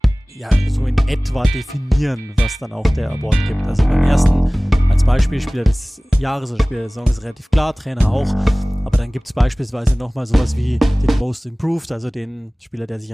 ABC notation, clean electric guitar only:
X:1
M:4/4
L:1/8
Q:"Swing 16ths" 1/4=64
K:Gm
V:1 name="Clean electric guitar"
z [DGB] z [DGB] z [DGB] z [DGB] | z8 | z8 |]